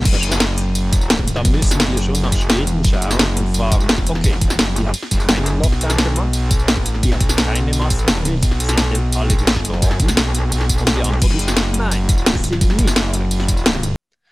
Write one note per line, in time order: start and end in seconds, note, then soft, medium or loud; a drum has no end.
0.05 1.44 F#1 medium
0.05 kick loud
0.05 closed hi-hat medium
0.05 crash loud
0.05 ride medium
0.05 tambourine medium
0.14 snare soft
0.23 closed hi-hat loud
0.23 tambourine soft
0.32 snare medium
0.32 tambourine medium
0.40 snare loud
0.40 closed hi-hat medium
0.40 ride medium
0.40 tambourine medium
0.58 closed hi-hat loud
0.75 closed hi-hat medium
0.75 ride medium
0.75 tambourine soft
0.93 kick loud
0.93 closed hi-hat loud
0.93 tambourine medium
1.01 tambourine soft
1.10 snare loud
1.10 closed hi-hat medium
1.10 ride medium
1.10 tambourine medium
1.19 kick medium
1.19 snare soft
1.27 closed hi-hat loud
1.27 tambourine soft
1.36 snare soft
1.45 2.42 F#1 medium
1.45 kick loud
1.45 closed hi-hat medium
1.45 ride medium
1.45 tambourine soft
1.54 snare soft
1.62 kick loud
1.62 closed hi-hat medium
1.62 tambourine soft
1.71 snare soft
1.71 tambourine medium
1.80 snare loud
1.80 closed hi-hat medium
1.80 ride medium
1.80 tambourine soft
1.97 closed hi-hat medium
1.97 tambourine soft
2.15 closed hi-hat medium
2.15 ride medium
2.15 tambourine soft
2.23 snare soft
2.32 kick medium
2.32 closed hi-hat medium
2.32 tambourine medium
2.41 2.70 F1 medium
2.41 tambourine soft
2.50 snare loud
2.50 closed hi-hat medium
2.50 ride medium
2.50 tambourine medium
2.58 snare soft
2.67 2.83 E1 medium
2.67 closed hi-hat loud
2.67 tambourine soft
2.84 3.81 F#1 medium
2.84 kick loud
2.84 closed hi-hat medium
2.84 ride medium
2.84 tambourine medium
2.93 snare soft
3.02 closed hi-hat loud
3.02 tambourine soft
3.11 snare soft
3.11 tambourine medium
3.19 snare loud
3.19 closed hi-hat medium
3.19 ride medium
3.19 tambourine soft
3.37 closed hi-hat medium
3.54 closed hi-hat medium
3.54 ride medium
3.54 tambourine soft
3.72 kick loud
3.72 closed hi-hat medium
3.72 tambourine medium
3.80 4.09 F1 medium
3.80 tambourine soft
3.89 snare loud
3.89 closed hi-hat medium
3.89 ride medium
3.89 tambourine medium
3.98 kick medium
3.98 snare soft
4.07 4.23 E1 medium
4.07 closed hi-hat loud
4.07 tambourine soft
4.15 snare soft
4.24 4.57 E1 loud
4.24 kick loud
4.24 closed hi-hat medium
4.24 ride medium
4.24 tambourine soft
4.33 snare soft
4.41 kick loud
4.41 closed hi-hat medium
4.41 tambourine soft
4.50 snare soft
4.50 tambourine medium
4.59 4.92 F#1 loud
4.59 snare loud
4.59 closed hi-hat medium
4.59 ride medium
4.59 tambourine medium
4.76 closed hi-hat medium
4.76 tambourine soft
4.94 closed hi-hat medium
4.94 ride medium
4.94 tambourine soft
5.02 snare soft
5.11 5.27 F#1 medium
5.11 kick medium
5.11 closed hi-hat medium
5.11 tambourine medium
5.20 tambourine soft
5.29 5.62 F#1 medium
5.29 snare loud
5.29 closed hi-hat medium
5.29 ride medium
5.29 tambourine medium
5.37 snare soft
5.46 closed hi-hat medium
5.46 tambourine soft
5.64 6.61 B1 medium
5.64 kick loud
5.64 closed hi-hat medium
5.64 ride medium
5.64 tambourine medium
5.72 snare soft
5.81 closed hi-hat medium
5.81 tambourine soft
5.90 snare soft
5.90 tambourine medium
5.98 snare loud
5.98 closed hi-hat medium
5.98 ride medium
5.98 tambourine soft
6.16 closed hi-hat medium
6.33 closed hi-hat medium
6.33 ride medium
6.33 tambourine medium
6.51 kick loud
6.51 closed hi-hat medium
6.51 tambourine medium
6.59 6.89 A#1 medium
6.59 tambourine soft
6.68 snare loud
6.68 closed hi-hat medium
6.68 ride medium
6.68 tambourine medium
6.77 kick medium
6.77 snare soft
6.86 7.02 A1 medium
6.86 closed hi-hat medium
6.86 tambourine soft
6.94 snare soft
7.03 8.41 B1 loud
7.03 kick loud
7.03 closed hi-hat medium
7.03 ride medium
7.03 tambourine medium
7.12 snare soft
7.21 kick loud
7.21 closed hi-hat medium
7.21 tambourine soft
7.29 snare soft
7.29 tambourine medium
7.38 snare loud
7.38 closed hi-hat medium
7.38 ride medium
7.38 tambourine medium
7.55 closed hi-hat loud
7.55 tambourine soft
7.73 closed hi-hat medium
7.73 ride medium
7.73 tambourine medium
7.82 snare soft
7.90 kick medium
7.90 closed hi-hat medium
7.90 tambourine medium
7.99 tambourine soft
8.08 snare loud
8.08 closed hi-hat medium
8.08 ride medium
8.08 tambourine medium
8.16 snare soft
8.25 closed hi-hat medium
8.25 tambourine soft
8.43 9.43 B1 medium
8.43 kick loud
8.43 closed hi-hat medium
8.43 ride medium
8.43 tambourine medium
8.51 snare soft
8.60 closed hi-hat loud
8.60 tambourine soft
8.69 snare soft
8.69 tambourine medium
8.78 snare loud
8.78 closed hi-hat medium
8.78 ride medium
8.78 tambourine medium
8.95 closed hi-hat loud
9.12 closed hi-hat medium
9.12 ride medium
9.12 tambourine medium
9.30 kick loud
9.30 closed hi-hat loud
9.30 tambourine medium
9.39 tambourine soft
9.43 9.65 A1 medium
9.47 snare loud
9.47 closed hi-hat medium
9.47 ride medium
9.47 tambourine medium
9.56 kick medium
9.56 snare soft
9.65 9.81 G1 medium
9.65 closed hi-hat loud
9.65 tambourine soft
9.73 snare soft
9.82 9.98 F#2 medium
9.82 kick loud
9.82 closed hi-hat medium
9.82 ride medium
9.82 tambourine medium
9.91 snare soft
10.00 10.51 B1 medium
10.00 kick loud
10.00 closed hi-hat loud
10.00 tambourine soft
10.08 snare medium
10.08 tambourine medium
10.17 snare loud
10.17 closed hi-hat medium
10.17 ride medium
10.17 tambourine medium
10.35 closed hi-hat loud
10.35 tambourine soft
10.52 11.03 B1 loud
10.52 closed hi-hat medium
10.52 ride medium
10.52 tambourine medium
10.61 snare soft
10.69 kick medium
10.69 closed hi-hat loud
10.69 tambourine medium
10.78 tambourine soft
10.87 snare loud
10.87 closed hi-hat medium
10.87 ride medium
10.87 tambourine medium
10.96 snare soft
11.04 11.20 B1 loud
11.04 closed hi-hat loud
11.04 tambourine soft
11.22 12.60 F#1 medium
11.22 kick loud
11.22 closed hi-hat medium
11.22 crash medium
11.22 ride medium
11.22 tambourine medium
11.30 snare soft
11.39 closed hi-hat loud
11.39 tambourine soft
11.48 snare medium
11.48 tambourine medium
11.57 snare loud
11.57 closed hi-hat medium
11.57 ride medium
11.57 tambourine medium
11.74 closed hi-hat loud
11.91 closed hi-hat medium
11.91 ride medium
11.91 tambourine medium
12.09 kick loud
12.09 closed hi-hat loud
12.09 tambourine medium
12.18 tambourine soft
12.26 snare loud
12.26 closed hi-hat medium
12.26 ride medium
12.26 tambourine medium
12.35 kick medium
12.35 snare soft
12.44 closed hi-hat loud
12.44 tambourine soft
12.52 snare soft
12.61 13.96 F#1 medium
12.61 kick loud
12.61 closed hi-hat medium
12.61 ride medium
12.61 tambourine medium
12.70 snare soft
12.79 kick loud
12.79 closed hi-hat loud
12.79 tambourine soft
12.87 snare medium
12.87 tambourine medium
12.96 snare loud
12.96 closed hi-hat medium
12.96 ride medium
12.96 tambourine soft
13.14 closed hi-hat loud
13.14 tambourine soft
13.31 closed hi-hat medium
13.31 ride medium
13.31 tambourine medium
13.40 snare soft
13.48 kick medium
13.48 closed hi-hat loud
13.48 tambourine medium
13.57 tambourine soft
13.66 snare loud
13.66 closed hi-hat medium
13.66 ride medium
13.66 tambourine medium
13.75 snare soft
13.83 closed hi-hat loud
13.83 tambourine soft